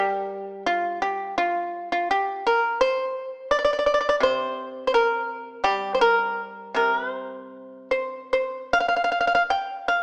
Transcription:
0.00 2.09 G3 soft
0.00 0.62 G4 medium
0.66 0.99 F4 medium
1.02 1.35 G4 medium
1.38 1.88 F4 medium
1.92 2.09 F4 medium
2.11 2.43 G4 medium
2.47 2.79 A#4 medium
2.81 3.48 C5 medium
3.51 3.57 D5 medium
3.59 3.63 D5 soft
3.65 3.72 D5 medium
3.73 3.78 D5 soft
3.79 3.85 D5 soft
3.86 3.93 D5 soft
3.94 3.99 D5 medium
4.01 4.07 D5 soft
4.09 4.15 D5 medium
4.20 6.39 C3 medium
4.20 4.83 C5 medium
4.87 4.94 C5 medium
4.94 5.62 A#4 medium
5.64 7.91 G3 soft
5.64 5.93 G4 medium
5.94 6.01 C5 soft
6.01 6.72 A#4 medium
6.74 9.10 C3 soft
6.74 6.97 A#4 medium
6.97 7.09 B4 medium
7.09 7.88 C5 medium
7.91 8.29 C5 medium
8.33 8.70 C5 medium
8.73 8.79 F5 medium
8.80 8.87 F5 soft
8.88 8.95 F5 medium
8.96 9.03 F5 soft
9.04 9.10 F5 medium
9.12 9.19 F5 soft
9.21 9.26 F5 soft
9.27 9.34 F5 soft
9.35 9.42 F5 medium
9.50 9.86 G5 medium
9.88 10.02 F5 medium

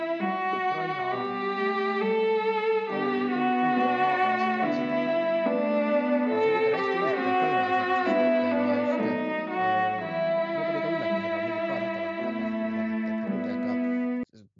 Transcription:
0.00 0.22 E4 medium
0.20 0.89 G3 soft
0.20 1.13 F#4 medium
1.11 1.84 B2 medium
1.11 1.58 G3 soft
1.11 2.02 G4 medium
1.57 2.03 A3 soft
2.01 2.90 G3 soft
2.01 2.69 G3 soft
2.01 2.90 A4 medium
2.89 3.59 G2 soft
2.89 3.79 B3 soft
2.89 3.32 G4 medium
3.33 4.64 F#4 medium
3.77 4.42 B3 soft
3.77 4.24 D4 medium
4.22 4.64 A3 medium
4.62 5.30 D2 medium
4.62 5.06 B3 soft
4.62 5.47 E4 medium
5.05 5.47 G3 soft
5.46 5.90 A3 medium
5.46 6.10 B3 medium
5.46 6.29 D4 medium
5.89 6.31 B3 medium
6.29 7.00 A2 medium
6.29 8.07 C4 medium
6.29 6.75 A4 medium
6.73 7.16 G4 medium
7.17 7.83 C4 medium
7.17 8.07 F#4 medium
8.05 8.81 G2 medium
8.05 8.99 B3 medium
8.05 8.77 B3 medium
8.05 8.52 E4 medium
8.51 8.93 D4 medium
8.91 9.01 E4 soft
8.98 9.83 B2 medium
8.98 10.04 F#3 soft
8.98 9.77 A3 soft
8.98 9.50 D#4 medium
9.50 10.02 F#4 medium
10.02 10.90 E2 soft
10.02 11.00 G3 soft
10.02 13.77 E4 medium
11.10 11.93 G3 soft
11.10 12.19 G3 soft
12.18 13.06 B2 medium
12.18 13.26 A3 medium
13.25 14.09 G3 soft
13.25 14.23 B3 medium

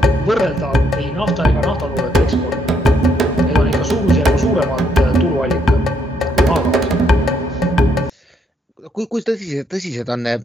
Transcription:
0.03 bombo rim medium
0.03 bombo low medium
0.03 cowbell medium
0.03 high conga soft
0.03 low conga medium
0.03 djembe bass medium
0.21 bombo rim soft
0.39 cowbell soft
0.39 djembe slap soft
0.39 high conga soft
0.57 djembe tone medium
0.57 high conga soft
0.73 bombo rim medium
0.73 bombo low loud
0.73 cowbell soft
0.73 high conga soft
0.73 djembe bass medium
0.73 low conga medium
0.92 cowbell soft
0.92 djembe slap medium
1.27 bombo rim soft
1.27 cowbell soft
1.27 high conga medium
1.27 djembe tone soft
1.44 bombo rim medium
1.44 bombo low medium
1.44 djembe bass soft
1.44 low conga medium
1.62 cowbell soft
1.62 djembe bass soft
1.80 djembe slap medium
1.97 cowbell soft
1.97 djembe slap medium
1.97 high conga soft
2.15 bombo rim medium
2.15 bombo low medium
2.15 cowbell medium
2.15 djembe slap loud
2.15 djembe bass medium
2.15 low conga medium
2.33 djembe tone medium
2.52 bombo rim soft
2.52 cowbell soft
2.68 djembe slap medium
2.68 djembe tone medium
2.68 high conga medium
2.85 bombo rim medium
2.85 bombo low loud
2.85 cowbell soft
2.85 djembe slap medium
2.85 djembe bass medium
2.85 low conga medium
3.03 cowbell soft
3.03 djembe slap medium
3.03 djembe bass medium
3.20 djembe slap loud
3.38 cowbell soft
3.38 djembe tone medium
3.38 high conga medium
3.56 bombo rim medium
3.56 bombo low medium
3.56 low conga medium
3.56 djembe bass medium
3.73 cowbell soft
3.73 djembe slap medium
3.90 djembe slap medium
4.08 cowbell soft
4.08 djembe slap medium
4.08 high conga medium
4.08 djembe tone medium
4.08 djembe bass medium
4.25 bombo rim loud
4.25 bombo low loud
4.25 cowbell medium
4.25 djembe slap loud
4.25 low conga medium
4.25 djembe bass medium
4.43 djembe tone medium
4.62 bombo rim soft
4.62 cowbell soft
4.78 djembe slap medium
4.78 high conga soft
4.78 djembe tone medium
4.96 bombo rim loud
4.96 bombo low loud
4.96 cowbell soft
4.96 djembe slap medium
4.96 djembe bass medium
4.96 low conga medium
5.14 cowbell soft
5.14 djembe slap medium
5.14 djembe bass medium
5.50 cowbell soft
5.50 high conga medium
5.50 djembe tone medium
5.68 bombo rim loud
5.68 bombo low loud
5.68 low conga medium
5.68 djembe bass medium
5.86 cowbell soft
6.21 cowbell soft
6.21 djembe slap medium
6.21 djembe tone medium
6.38 bombo rim loud
6.38 bombo low medium
6.38 cowbell medium
6.38 djembe slap loud
6.38 djembe bass medium
6.38 low conga medium
6.47 djembe slap medium
6.56 djembe slap medium
6.65 djembe tone medium
6.73 bombo rim soft
6.73 cowbell medium
6.73 djembe slap medium
6.82 djembe slap medium
6.91 djembe slap medium
6.91 djembe tone medium
6.91 high conga medium
7.00 djembe tone medium
7.09 bombo rim loud
7.09 bombo low loud
7.09 cowbell soft
7.09 low conga medium
7.09 djembe bass medium
7.28 cowbell medium
7.28 djembe slap medium
7.62 cowbell soft
7.62 high conga medium
7.62 djembe tone medium
7.78 bombo rim loud
7.78 bombo low loud
7.78 low conga medium
7.78 djembe bass medium
7.97 cowbell soft

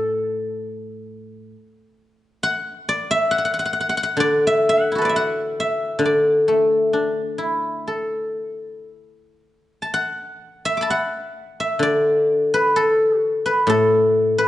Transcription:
0.00 1.53 A2 soft
0.00 1.93 A4 medium
0.00 0.87 B4 soft
0.00 0.62 D5 soft
0.00 0.46 E5 soft
0.00 0.33 F#5 soft
0.00 0.13 A5 soft
2.43 3.31 F#5 medium
2.89 4.20 D5 medium
3.11 4.47 E5 medium
3.31 3.38 F#5 medium
3.38 3.45 F#5 medium
3.45 3.53 F#5 medium
3.54 3.59 F#5 soft
3.59 3.65 F#5 medium
3.65 3.73 F#5 soft
3.73 3.80 F#5 soft
3.81 3.89 F#5 medium
3.89 3.97 F#5 medium
3.97 4.03 F#5 medium
4.03 4.69 F#5 medium
4.17 5.98 D3 soft
4.17 5.05 D5 medium
4.47 5.09 E5 medium
4.69 5.16 F#5 medium
4.92 7.38 E4 soft
4.92 7.38 F#4 soft
4.98 7.18 A4 soft
4.98 7.06 B4 soft
5.05 6.05 D5 soft
5.09 5.60 E5 soft
5.16 6.76 F#5 medium
5.60 7.32 E5 medium
5.99 8.86 D3 soft
6.05 9.38 D5 medium
6.48 8.36 A3 soft
6.93 8.88 D4 soft
7.38 9.40 E4 soft
7.88 9.91 A4 soft
9.82 10.82 A5 soft
9.94 10.90 F#5 medium
10.65 11.60 E5 medium
10.77 12.16 B5 soft
10.77 11.99 D6 soft
10.82 12.27 A5 soft
10.90 12.51 F#5 medium
11.60 13.32 E5 medium
11.79 14.48 D3 soft
11.79 13.67 D5 medium
12.54 13.45 B4 medium
12.76 13.20 A4 medium
13.20 13.69 F#4 medium
13.46 14.38 B4 medium
13.67 14.48 A2 soft
13.67 14.48 A4 medium
14.38 14.48 B4 medium

